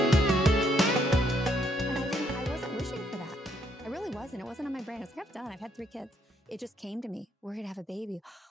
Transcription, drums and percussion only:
0.12 kick loud
0.12 closed hi-hat loud
0.12 shaker medium
0.29 closed hi-hat medium
0.29 shaker medium
0.46 kick loud
0.46 closed hi-hat medium
0.46 shaker medium
0.62 closed hi-hat medium
0.62 shaker soft
0.79 snare loud
0.79 closed hi-hat medium
0.79 tambourine medium
0.79 shaker medium
0.96 closed hi-hat medium
0.96 shaker soft
1.12 kick loud
1.12 closed hi-hat medium
1.12 shaker soft
1.29 closed hi-hat medium
1.29 shaker soft
1.46 closed hi-hat medium
1.46 shaker medium
1.63 closed hi-hat medium
1.63 shaker soft
1.80 closed hi-hat medium
1.96 closed hi-hat medium
1.96 shaker medium
2.13 snare loud
2.13 closed hi-hat medium
2.13 tambourine medium
2.13 shaker medium
2.30 closed hi-hat medium
2.30 shaker medium
2.46 kick medium
2.46 closed hi-hat medium
2.63 closed hi-hat medium
2.63 shaker soft
2.80 kick loud
2.80 closed hi-hat loud
2.80 shaker medium
2.96 closed hi-hat medium
2.96 shaker medium
3.13 closed hi-hat medium
3.13 shaker medium
3.29 closed hi-hat medium
3.29 shaker soft
3.46 snare loud
3.46 closed hi-hat medium
3.46 tambourine medium
3.46 shaker medium
3.63 closed hi-hat soft
3.63 shaker medium
3.79 closed hi-hat medium
3.79 shaker soft
3.96 closed hi-hat medium
3.96 shaker soft
4.13 kick loud
4.13 closed hi-hat medium
4.13 shaker medium
4.29 closed hi-hat medium
4.29 shaker medium
4.46 closed hi-hat medium
4.62 closed hi-hat medium
4.62 shaker medium
4.79 snare loud
4.79 closed hi-hat medium
4.79 tambourine medium
4.79 shaker medium
4.96 closed hi-hat medium
4.96 shaker medium
5.12 closed hi-hat medium
5.29 closed hi-hat medium
5.29 shaker soft
5.46 kick loud
5.46 closed hi-hat loud
5.46 shaker medium
5.62 closed hi-hat medium
5.62 shaker medium
5.79 kick medium
5.79 closed hi-hat medium
5.79 shaker medium
5.95 closed hi-hat medium
5.95 shaker soft
6.12 snare medium
6.12 closed hi-hat medium
6.12 shaker medium
6.30 closed hi-hat medium
6.30 shaker medium
6.45 mid tom loud
6.45 open hi-hat medium
6.45 shaker soft
6.63 closed hi-hat medium
6.63 floor tom loud
6.63 shaker soft

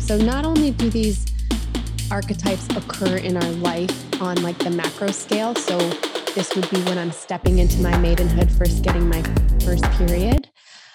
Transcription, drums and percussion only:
0.08 open hi-hat loud
0.20 snare soft
0.20 closed hi-hat soft
0.32 closed hi-hat medium
0.44 closed hi-hat soft
0.56 snare soft
0.56 open hi-hat medium
0.68 closed hi-hat soft
0.80 snare soft
0.80 closed hi-hat medium
0.91 closed hi-hat soft
1.03 open hi-hat loud
1.15 closed hi-hat soft
1.27 closed hi-hat medium
1.39 closed hi-hat soft
1.51 snare medium
1.51 open hi-hat medium
1.63 closed hi-hat soft
1.75 snare medium
1.75 closed hi-hat medium
1.87 closed hi-hat soft
1.99 open hi-hat loud
2.10 closed hi-hat soft
2.22 closed hi-hat medium
2.34 closed hi-hat soft
2.46 snare medium
2.46 open hi-hat loud
2.58 closed hi-hat soft
2.70 snare medium
2.70 closed hi-hat medium
2.82 closed hi-hat soft
2.94 open hi-hat loud
3.06 snare medium
3.06 closed hi-hat soft
3.18 closed hi-hat medium
3.29 closed hi-hat soft
3.41 snare medium
3.41 open hi-hat medium
3.53 closed hi-hat soft
3.65 snare medium
3.65 closed hi-hat medium
3.77 closed hi-hat soft
3.89 snare medium
3.89 open hi-hat loud
4.01 closed hi-hat soft
4.13 snare medium
4.13 closed hi-hat medium
4.25 closed hi-hat soft
4.37 snare medium
4.37 open hi-hat loud
4.48 closed hi-hat soft
4.60 snare medium
4.60 closed hi-hat medium
4.72 closed hi-hat soft
4.84 snare medium
4.84 open hi-hat loud
4.96 closed hi-hat soft
5.08 snare medium
5.08 closed hi-hat medium
5.20 closed hi-hat soft
5.32 snare medium
5.32 open hi-hat medium
5.44 closed hi-hat soft
5.56 snare medium
5.56 closed hi-hat medium
5.68 snare medium
5.68 closed hi-hat soft
5.79 snare loud
5.79 open hi-hat loud
5.91 snare medium
5.91 closed hi-hat soft
6.03 snare loud
6.03 closed hi-hat medium
6.15 snare medium
6.15 closed hi-hat soft
6.27 snare loud
6.27 open hi-hat loud
6.39 snare medium
6.51 snare loud
6.51 closed hi-hat medium
6.63 snare medium
6.63 closed hi-hat soft
6.75 snare loud
6.75 open hi-hat loud
6.87 snare loud
6.87 closed hi-hat soft
6.99 high tom medium
7.10 high tom medium
7.34 mid tom medium
7.46 kick loud
7.46 closed hi-hat medium
7.46 crash loud
7.46 cabasa soft
7.58 closed hi-hat soft
7.58 cabasa soft
7.70 open hi-hat loud
7.70 cabasa medium
7.82 closed hi-hat soft
7.82 cabasa soft
7.94 kick loud
7.94 clap loud
7.94 closed hi-hat medium
7.94 cabasa soft
8.06 closed hi-hat soft
8.06 cabasa soft
8.18 finger snap medium
8.18 open hi-hat medium
8.18 cabasa medium
8.30 closed hi-hat soft
8.30 cabasa soft
8.41 kick loud
8.41 closed hi-hat medium
8.41 cabasa soft
8.53 closed hi-hat soft
8.53 cabasa soft
8.65 open hi-hat loud
8.65 cabasa medium
8.77 closed hi-hat soft
8.77 cabasa soft
8.89 kick loud
8.89 clap loud
8.89 closed hi-hat medium
8.89 cabasa soft
9.01 closed hi-hat soft
9.01 cabasa soft
9.13 open hi-hat medium
9.13 cabasa medium
9.25 finger snap medium
9.25 closed hi-hat soft
9.25 cabasa soft
9.37 kick loud
9.37 closed hi-hat medium
9.37 cabasa soft
9.49 closed hi-hat soft
9.49 cabasa soft
9.60 open hi-hat loud
9.60 cabasa medium
9.72 closed hi-hat soft
9.72 cabasa soft
9.84 kick loud
9.84 clap loud
9.84 closed hi-hat medium
9.84 cabasa soft
9.96 closed hi-hat soft
9.96 cabasa soft
10.08 open hi-hat loud
10.08 cabasa medium
10.20 closed hi-hat soft
10.20 cabasa soft
10.32 kick loud
10.32 closed hi-hat medium
10.32 cabasa soft

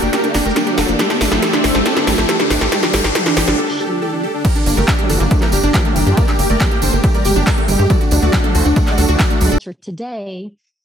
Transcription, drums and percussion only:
0.02 closed hi-hat soft
0.02 tambourine soft
0.13 snare medium
0.13 closed hi-hat medium
0.13 tambourine soft
0.24 closed hi-hat soft
0.24 tambourine soft
0.34 snare medium
0.34 open hi-hat loud
0.34 tambourine medium
0.45 closed hi-hat soft
0.56 snare medium
0.56 closed hi-hat medium
0.56 tambourine soft
0.67 closed hi-hat soft
0.78 snare medium
0.78 open hi-hat loud
0.78 tambourine medium
0.89 closed hi-hat soft
0.89 tambourine soft
0.99 snare medium
0.99 closed hi-hat medium
0.99 tambourine soft
1.10 snare medium
1.10 closed hi-hat soft
1.10 tambourine soft
1.21 snare medium
1.21 open hi-hat loud
1.21 tambourine medium
1.31 snare medium
1.31 closed hi-hat soft
1.31 tambourine soft
1.42 snare loud
1.42 closed hi-hat loud
1.42 tambourine soft
1.53 snare medium
1.53 closed hi-hat soft
1.64 snare loud
1.64 open hi-hat loud
1.64 tambourine medium
1.75 snare medium
1.75 closed hi-hat soft
1.75 tambourine soft
1.86 snare loud
1.86 closed hi-hat loud
1.86 tambourine soft
1.96 snare medium
1.96 closed hi-hat soft
1.96 tambourine soft
2.07 snare loud
2.07 open hi-hat loud
2.07 tambourine medium
2.18 snare medium
2.18 closed hi-hat soft
2.18 tambourine soft
2.29 snare loud
2.29 closed hi-hat loud
2.29 tambourine soft
2.40 snare medium
2.40 closed hi-hat soft
2.50 snare loud
2.50 open hi-hat loud
2.50 tambourine medium
2.60 snare medium
2.60 closed hi-hat soft
2.60 tambourine soft
2.72 snare loud
2.72 closed hi-hat loud
2.72 tambourine medium
2.83 snare medium
2.83 closed hi-hat soft
2.83 tambourine soft
2.93 snare loud
2.93 open hi-hat loud
2.93 tambourine medium
3.04 snare medium
3.04 closed hi-hat soft
3.04 tambourine soft
3.15 snare loud
3.15 closed hi-hat loud
3.15 tambourine medium
3.26 snare medium
3.26 closed hi-hat soft
3.26 tambourine soft
3.37 snare loud
3.37 open hi-hat loud
3.37 tambourine medium
3.48 snare medium
3.48 closed hi-hat soft
3.48 tambourine soft
4.45 kick loud
4.45 closed hi-hat loud
4.45 tambourine medium
4.45 crash loud
4.56 closed hi-hat soft
4.56 tambourine soft
4.66 open hi-hat loud
4.66 tambourine medium
4.77 closed hi-hat soft
4.77 tambourine soft
4.88 kick loud
4.88 clap loud
4.88 closed hi-hat loud
4.88 tambourine medium
4.99 closed hi-hat soft
5.09 open hi-hat loud
5.09 tambourine medium
5.20 closed hi-hat soft
5.20 tambourine soft
5.31 kick loud
5.31 closed hi-hat loud
5.31 tambourine medium
5.42 clap soft
5.42 closed hi-hat soft
5.42 tambourine soft
5.52 open hi-hat loud
5.52 tambourine loud
5.63 closed hi-hat soft
5.63 tambourine soft
5.74 kick loud
5.74 clap loud
5.74 closed hi-hat loud
5.74 tambourine medium
5.85 closed hi-hat soft
5.96 open hi-hat loud
5.96 tambourine loud
6.07 closed hi-hat soft
6.07 tambourine soft
6.17 kick loud
6.17 closed hi-hat loud
6.17 tambourine medium
6.28 clap soft
6.28 closed hi-hat soft
6.28 tambourine soft
6.39 open hi-hat loud
6.39 tambourine medium
6.50 closed hi-hat soft
6.50 tambourine soft
6.60 kick loud
6.60 clap loud
6.60 closed hi-hat medium
6.60 tambourine medium
6.71 closed hi-hat soft
6.82 open hi-hat loud
6.82 tambourine loud
6.93 closed hi-hat soft
6.93 tambourine soft
7.04 kick loud
7.04 closed hi-hat loud
7.04 tambourine medium
7.14 closed hi-hat soft
7.14 tambourine soft
7.25 open hi-hat loud
7.25 tambourine loud
7.36 closed hi-hat soft
7.36 tambourine soft
7.47 kick loud
7.47 clap loud
7.47 closed hi-hat medium
7.58 closed hi-hat soft
7.68 open hi-hat loud
7.68 tambourine medium
7.79 closed hi-hat soft
7.79 tambourine soft
7.90 kick loud
7.90 closed hi-hat medium
7.90 tambourine medium
8.01 closed hi-hat soft
8.01 tambourine soft
8.11 open hi-hat loud
8.11 tambourine loud
8.22 closed hi-hat soft
8.22 tambourine soft
8.33 kick loud
8.33 clap loud
8.33 closed hi-hat medium
8.33 tambourine soft
8.44 closed hi-hat soft
8.55 open hi-hat loud
8.55 tambourine medium
8.66 closed hi-hat soft
8.66 tambourine soft
8.76 kick loud
8.76 closed hi-hat medium
8.76 tambourine medium
8.87 clap soft
8.87 closed hi-hat soft
8.87 tambourine soft
8.98 open hi-hat loud
8.98 tambourine medium
9.09 closed hi-hat soft
9.09 tambourine soft
9.19 kick loud
9.19 clap loud
9.19 closed hi-hat medium
9.19 tambourine medium
9.30 closed hi-hat soft
9.41 open hi-hat loud
9.41 tambourine medium
9.52 closed hi-hat soft
9.52 tambourine soft

